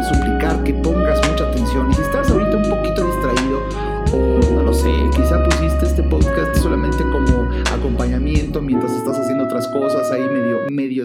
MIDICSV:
0, 0, Header, 1, 6, 480
1, 0, Start_track
1, 0, Key_signature, 5, "major"
1, 0, Tempo, 714286
1, 93, Time_signature, 6, 3, 24, 8
1, 7182, End_track
2, 0, Start_track
2, 0, Title_t, "Flugelhorn"
2, 0, Program_c, 0, 56
2, 0, Note_on_c, 0, 78, 107
2, 401, Note_off_c, 0, 78, 0
2, 591, Note_on_c, 0, 75, 115
2, 1035, Note_off_c, 0, 75, 0
2, 1070, Note_on_c, 0, 71, 87
2, 1308, Note_on_c, 0, 73, 91
2, 1318, Note_off_c, 0, 71, 0
2, 1541, Note_off_c, 0, 73, 0
2, 1549, Note_on_c, 0, 75, 104
2, 2026, Note_on_c, 0, 72, 101
2, 2036, Note_off_c, 0, 75, 0
2, 2500, Note_off_c, 0, 72, 0
2, 2510, Note_on_c, 0, 68, 88
2, 2748, Note_on_c, 0, 70, 96
2, 2758, Note_off_c, 0, 68, 0
2, 3228, Note_on_c, 0, 71, 83
2, 3238, Note_off_c, 0, 70, 0
2, 3471, Note_on_c, 0, 75, 96
2, 3481, Note_off_c, 0, 71, 0
2, 4000, Note_off_c, 0, 75, 0
2, 4196, Note_on_c, 0, 73, 93
2, 4434, Note_on_c, 0, 71, 103
2, 4444, Note_off_c, 0, 73, 0
2, 5383, Note_off_c, 0, 71, 0
2, 5865, Note_on_c, 0, 69, 82
2, 6104, Note_on_c, 0, 76, 93
2, 6114, Note_off_c, 0, 69, 0
2, 6579, Note_off_c, 0, 76, 0
2, 6587, Note_on_c, 0, 75, 94
2, 6804, Note_off_c, 0, 75, 0
2, 6831, Note_on_c, 0, 73, 88
2, 7182, Note_off_c, 0, 73, 0
2, 7182, End_track
3, 0, Start_track
3, 0, Title_t, "Reed electric piano"
3, 0, Program_c, 1, 4
3, 0, Control_c, 1, 64, 127
3, 0, Note_on_c, 1, 63, 61
3, 0, Note_on_c, 1, 66, 77
3, 60, Note_on_c, 1, 46, 67
3, 72, Note_off_c, 1, 63, 0
3, 84, Note_off_c, 1, 66, 0
3, 84, Note_on_c, 1, 61, 63
3, 102, Control_c, 1, 64, 0
3, 109, Note_on_c, 1, 63, 63
3, 130, Note_on_c, 1, 68, 74
3, 228, Control_c, 1, 64, 127
3, 1490, Note_off_c, 1, 46, 0
3, 1502, Note_off_c, 1, 61, 0
3, 1503, Note_on_c, 1, 60, 72
3, 1514, Note_off_c, 1, 63, 0
3, 1525, Note_off_c, 1, 68, 0
3, 1527, Note_on_c, 1, 63, 61
3, 1542, Control_c, 1, 64, 0
3, 1551, Note_on_c, 1, 64, 61
3, 1574, Note_on_c, 1, 66, 78
3, 1672, Control_c, 1, 64, 127
3, 2931, Note_off_c, 1, 60, 0
3, 2935, Note_on_c, 1, 59, 72
3, 2943, Note_off_c, 1, 63, 0
3, 2955, Note_off_c, 1, 64, 0
3, 2961, Note_on_c, 1, 63, 62
3, 2967, Note_off_c, 1, 66, 0
3, 2982, Control_c, 1, 64, 0
3, 2985, Note_on_c, 1, 64, 60
3, 3007, Note_on_c, 1, 66, 74
3, 3113, Control_c, 1, 64, 127
3, 4367, Note_off_c, 1, 59, 0
3, 4380, Note_off_c, 1, 63, 0
3, 4382, Note_on_c, 1, 46, 68
3, 4392, Note_off_c, 1, 64, 0
3, 4403, Note_off_c, 1, 66, 0
3, 4404, Note_on_c, 1, 61, 62
3, 4421, Control_c, 1, 64, 0
3, 4428, Note_on_c, 1, 63, 62
3, 4452, Note_on_c, 1, 66, 75
3, 4553, Control_c, 1, 64, 127
3, 5811, Note_off_c, 1, 46, 0
3, 5819, Note_on_c, 1, 45, 55
3, 5822, Note_off_c, 1, 61, 0
3, 5834, Note_off_c, 1, 63, 0
3, 5836, Note_on_c, 1, 59, 55
3, 5846, Note_off_c, 1, 66, 0
3, 5855, Note_on_c, 1, 61, 52
3, 5862, Control_c, 1, 64, 0
3, 5872, Note_on_c, 1, 64, 56
3, 5889, Note_on_c, 1, 66, 65
3, 5968, Control_c, 1, 64, 127
3, 7182, Note_off_c, 1, 45, 0
3, 7182, Note_off_c, 1, 59, 0
3, 7182, Note_off_c, 1, 61, 0
3, 7182, Note_off_c, 1, 64, 0
3, 7182, Note_off_c, 1, 66, 0
3, 7182, End_track
4, 0, Start_track
4, 0, Title_t, "Tonewheel organ"
4, 0, Program_c, 2, 16
4, 0, Note_on_c, 2, 51, 67
4, 0, Note_on_c, 2, 54, 64
4, 0, Note_on_c, 2, 56, 59
4, 0, Note_on_c, 2, 61, 64
4, 0, Note_on_c, 2, 66, 74
4, 79, Note_off_c, 2, 66, 0
4, 80, Note_off_c, 2, 51, 0
4, 92, Note_on_c, 2, 49, 68
4, 94, Note_on_c, 2, 75, 79
4, 1507, Note_off_c, 2, 61, 0
4, 1509, Note_off_c, 2, 54, 0
4, 1518, Note_off_c, 2, 49, 0
4, 1534, Note_on_c, 2, 48, 61
4, 1537, Note_on_c, 2, 52, 63
4, 1539, Note_on_c, 2, 54, 57
4, 2947, Note_off_c, 2, 75, 0
4, 2948, Note_off_c, 2, 56, 0
4, 2959, Note_off_c, 2, 48, 0
4, 2962, Note_off_c, 2, 54, 0
4, 2976, Note_on_c, 2, 49, 69
4, 2976, Note_on_c, 2, 61, 62
4, 2976, Note_on_c, 2, 75, 80
4, 2978, Note_on_c, 2, 54, 61
4, 4388, Note_off_c, 2, 52, 0
4, 4413, Note_on_c, 2, 46, 60
4, 5828, Note_off_c, 2, 49, 0
4, 5828, Note_off_c, 2, 61, 0
4, 5828, Note_off_c, 2, 75, 0
4, 5829, Note_off_c, 2, 54, 0
4, 5839, Note_off_c, 2, 46, 0
4, 7182, End_track
5, 0, Start_track
5, 0, Title_t, "Analog synth bass"
5, 0, Program_c, 3, 38
5, 0, Note_on_c, 3, 34, 84
5, 71, Note_off_c, 3, 34, 0
5, 96, Note_on_c, 3, 35, 102
5, 1268, Note_off_c, 3, 35, 0
5, 1297, Note_on_c, 3, 30, 91
5, 1511, Note_off_c, 3, 30, 0
5, 1538, Note_on_c, 3, 32, 109
5, 2734, Note_on_c, 3, 36, 89
5, 2744, Note_off_c, 3, 32, 0
5, 2950, Note_off_c, 3, 36, 0
5, 2975, Note_on_c, 3, 37, 112
5, 4147, Note_off_c, 3, 37, 0
5, 4174, Note_on_c, 3, 34, 96
5, 4390, Note_off_c, 3, 34, 0
5, 4415, Note_on_c, 3, 35, 112
5, 5587, Note_off_c, 3, 35, 0
5, 5614, Note_on_c, 3, 30, 86
5, 5830, Note_off_c, 3, 30, 0
5, 7182, End_track
6, 0, Start_track
6, 0, Title_t, "Drums"
6, 91, Note_on_c, 9, 42, 68
6, 93, Note_on_c, 9, 36, 90
6, 158, Note_off_c, 9, 42, 0
6, 160, Note_off_c, 9, 36, 0
6, 335, Note_on_c, 9, 42, 48
6, 402, Note_off_c, 9, 42, 0
6, 564, Note_on_c, 9, 42, 48
6, 631, Note_off_c, 9, 42, 0
6, 823, Note_on_c, 9, 42, 72
6, 833, Note_on_c, 9, 39, 103
6, 890, Note_off_c, 9, 42, 0
6, 900, Note_off_c, 9, 39, 0
6, 1055, Note_on_c, 9, 42, 51
6, 1122, Note_off_c, 9, 42, 0
6, 1293, Note_on_c, 9, 36, 84
6, 1297, Note_on_c, 9, 42, 61
6, 1360, Note_off_c, 9, 36, 0
6, 1364, Note_off_c, 9, 42, 0
6, 1533, Note_on_c, 9, 36, 86
6, 1533, Note_on_c, 9, 42, 68
6, 1600, Note_off_c, 9, 42, 0
6, 1601, Note_off_c, 9, 36, 0
6, 1774, Note_on_c, 9, 42, 49
6, 1841, Note_off_c, 9, 42, 0
6, 2002, Note_on_c, 9, 42, 48
6, 2069, Note_off_c, 9, 42, 0
6, 2260, Note_on_c, 9, 42, 80
6, 2270, Note_on_c, 9, 39, 98
6, 2328, Note_off_c, 9, 42, 0
6, 2337, Note_off_c, 9, 39, 0
6, 2491, Note_on_c, 9, 42, 45
6, 2558, Note_off_c, 9, 42, 0
6, 2731, Note_on_c, 9, 36, 82
6, 2736, Note_on_c, 9, 42, 61
6, 2799, Note_off_c, 9, 36, 0
6, 2803, Note_off_c, 9, 42, 0
6, 2971, Note_on_c, 9, 42, 71
6, 2972, Note_on_c, 9, 36, 90
6, 3038, Note_off_c, 9, 42, 0
6, 3039, Note_off_c, 9, 36, 0
6, 3215, Note_on_c, 9, 42, 48
6, 3282, Note_off_c, 9, 42, 0
6, 3443, Note_on_c, 9, 42, 49
6, 3510, Note_off_c, 9, 42, 0
6, 3699, Note_on_c, 9, 42, 74
6, 3709, Note_on_c, 9, 39, 106
6, 3767, Note_off_c, 9, 42, 0
6, 3776, Note_off_c, 9, 39, 0
6, 3931, Note_on_c, 9, 42, 48
6, 3998, Note_off_c, 9, 42, 0
6, 4172, Note_on_c, 9, 36, 81
6, 4176, Note_on_c, 9, 42, 60
6, 4239, Note_off_c, 9, 36, 0
6, 4243, Note_off_c, 9, 42, 0
6, 4410, Note_on_c, 9, 42, 69
6, 4412, Note_on_c, 9, 36, 86
6, 4477, Note_off_c, 9, 42, 0
6, 4479, Note_off_c, 9, 36, 0
6, 4652, Note_on_c, 9, 42, 47
6, 4719, Note_off_c, 9, 42, 0
6, 4882, Note_on_c, 9, 42, 46
6, 4899, Note_on_c, 9, 36, 93
6, 4949, Note_off_c, 9, 42, 0
6, 4966, Note_off_c, 9, 36, 0
6, 5142, Note_on_c, 9, 42, 73
6, 5152, Note_on_c, 9, 39, 101
6, 5209, Note_off_c, 9, 42, 0
6, 5219, Note_off_c, 9, 39, 0
6, 5373, Note_on_c, 9, 42, 51
6, 5440, Note_off_c, 9, 42, 0
6, 5611, Note_on_c, 9, 36, 80
6, 5614, Note_on_c, 9, 42, 61
6, 5678, Note_off_c, 9, 36, 0
6, 5682, Note_off_c, 9, 42, 0
6, 7182, End_track
0, 0, End_of_file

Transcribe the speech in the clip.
a suplicar que pongas mucha atención y si estás ahorita un poquito distraído o no lo sé, quizá pusiste este podcast solamente como acompañamiento mientras estás haciendo otras cosas, ahí medio, medio